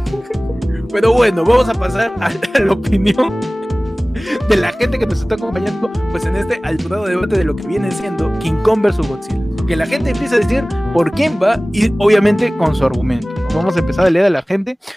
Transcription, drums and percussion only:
0.06 snare loud
0.06 closed hi-hat medium
0.34 kick medium
0.34 closed hi-hat medium
0.62 kick medium
0.62 closed hi-hat medium
0.90 closed hi-hat medium
1.04 kick medium
1.04 snare soft
1.18 snare loud
1.18 closed hi-hat medium
1.46 kick medium
1.46 closed hi-hat medium
1.60 snare soft
1.74 kick medium
1.74 closed hi-hat medium
2.02 closed hi-hat medium
2.17 snare soft
2.30 snare loud
2.30 closed hi-hat medium
2.58 closed hi-hat medium
2.86 kick medium
2.86 closed hi-hat medium
3.14 closed hi-hat medium
3.29 snare soft
3.42 snare loud
3.42 closed hi-hat medium
3.70 kick medium
3.70 closed hi-hat medium
3.84 snare soft
3.98 kick medium
3.98 closed hi-hat medium
4.26 closed hi-hat medium
4.40 kick medium
4.40 snare soft
4.55 snare loud
4.55 closed hi-hat medium
4.82 kick medium
4.82 closed hi-hat medium
5.10 kick medium
5.10 closed hi-hat medium
5.38 closed hi-hat medium
5.53 snare soft
5.67 snare loud
5.67 closed hi-hat medium
5.94 kick medium
5.94 closed hi-hat medium
6.09 snare soft
6.22 kick medium
6.22 closed hi-hat medium
6.37 snare soft
6.51 closed hi-hat medium
6.66 snare soft
6.79 snare loud
6.79 closed hi-hat medium
7.06 closed hi-hat medium
7.35 kick medium
7.35 closed hi-hat medium
7.62 closed hi-hat medium
7.78 snare soft
7.91 snare loud
7.91 closed hi-hat medium
8.19 kick medium
8.19 closed hi-hat medium
8.33 snare soft
8.46 kick medium
8.46 closed hi-hat medium
8.75 closed hi-hat medium
8.89 kick medium
8.89 snare soft
9.03 snare loud
9.03 closed hi-hat medium
9.30 kick medium
9.30 closed hi-hat medium
9.58 kick loud
9.58 closed hi-hat medium
9.86 closed hi-hat medium
10.00 kick medium
10.00 snare soft
10.14 snare loud
10.14 closed hi-hat medium
10.42 kick medium
10.42 closed hi-hat medium
10.57 snare soft
10.70 kick medium
10.70 closed hi-hat medium
10.99 closed hi-hat medium
11.13 snare soft
11.26 snare loud
11.26 closed hi-hat medium
11.54 closed hi-hat medium
11.82 kick medium
11.82 closed hi-hat medium
12.10 closed hi-hat medium
12.25 snare soft
12.39 snare loud
12.39 closed hi-hat medium
12.66 kick medium
12.66 closed hi-hat medium
12.80 snare soft
12.94 kick medium
12.94 closed hi-hat medium
13.22 closed hi-hat medium
13.36 kick medium
13.36 snare soft
13.50 snare loud
13.50 closed hi-hat medium
13.77 kick medium
13.77 closed hi-hat medium

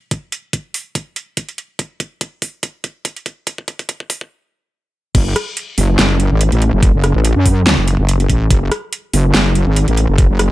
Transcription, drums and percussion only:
0.11 kick loud
0.11 closed hi-hat medium
0.32 closed hi-hat medium
0.53 kick loud
0.53 closed hi-hat medium
0.74 open hi-hat medium
0.95 kick loud
0.95 closed hi-hat medium
1.16 closed hi-hat medium
1.37 kick loud
1.37 closed hi-hat medium
1.49 closed hi-hat soft
1.58 closed hi-hat medium
1.79 kick loud
1.79 closed hi-hat medium
2.00 kick loud
2.00 closed hi-hat medium
2.21 kick loud
2.21 closed hi-hat medium
2.42 kick loud
2.42 open hi-hat loud
2.63 kick loud
2.63 closed hi-hat medium
2.84 kick loud
2.84 closed hi-hat medium
3.05 kick loud
3.05 closed hi-hat medium
3.16 closed hi-hat soft
3.26 kick loud
3.26 closed hi-hat medium
3.47 kick loud
3.47 closed hi-hat medium
3.58 kick medium
3.68 kick loud
3.68 closed hi-hat medium
3.79 kick medium
3.79 closed hi-hat soft
3.89 kick loud
3.89 closed hi-hat medium
4.00 kick medium
4.10 kick loud
4.10 open hi-hat loud
4.21 kick medium
5.15 kick loud
5.15 closed hi-hat medium
5.15 crash loud
5.36 cross-stick medium
5.36 closed hi-hat medium
5.57 closed hi-hat medium
5.78 open hi-hat loud
5.99 snare loud
5.99 closed hi-hat medium
6.20 closed hi-hat medium
6.41 closed hi-hat medium
6.52 closed hi-hat soft
6.62 closed hi-hat medium
6.83 kick loud
6.83 closed hi-hat medium
7.04 cross-stick medium
7.04 closed hi-hat medium
7.25 closed hi-hat medium
7.46 kick medium
7.46 open hi-hat medium
7.67 snare loud
7.67 closed hi-hat medium
7.88 closed hi-hat medium
8.09 closed hi-hat medium
8.20 closed hi-hat soft
8.30 kick medium
8.30 closed hi-hat medium
8.51 kick loud
8.51 closed hi-hat medium
8.72 cross-stick medium
8.72 closed hi-hat medium
8.93 closed hi-hat medium
9.13 open hi-hat medium
9.34 snare loud
9.34 closed hi-hat medium
9.55 closed hi-hat medium
9.76 closed hi-hat medium
9.88 closed hi-hat soft
9.97 closed hi-hat medium
10.18 kick loud
10.18 closed hi-hat medium
10.39 cross-stick medium
10.39 closed hi-hat medium

